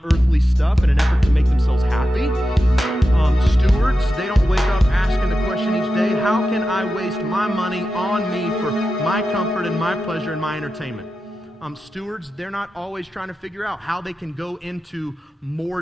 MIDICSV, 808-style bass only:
0, 0, Header, 1, 2, 480
1, 0, Start_track
1, 0, Tempo, 447761
1, 114, Time_signature, 4, 2, 24, 8
1, 14940, End_track
2, 0, Start_track
2, 0, Title_t, "808-style bass"
2, 0, Program_c, 0, 38
2, 114, Note_on_c, 0, 35, 118
2, 805, Note_off_c, 0, 35, 0
2, 833, Note_on_c, 0, 35, 108
2, 1294, Note_off_c, 0, 35, 0
2, 1317, Note_on_c, 0, 35, 99
2, 2712, Note_off_c, 0, 35, 0
2, 2754, Note_on_c, 0, 35, 113
2, 2984, Note_off_c, 0, 35, 0
2, 3238, Note_on_c, 0, 35, 103
2, 3697, Note_off_c, 0, 35, 0
2, 3715, Note_on_c, 0, 35, 104
2, 3945, Note_off_c, 0, 35, 0
2, 3955, Note_on_c, 0, 30, 111
2, 4415, Note_off_c, 0, 30, 0
2, 4674, Note_on_c, 0, 30, 110
2, 5135, Note_off_c, 0, 30, 0
2, 5157, Note_on_c, 0, 30, 103
2, 5847, Note_off_c, 0, 30, 0
2, 14940, End_track
0, 0, End_of_file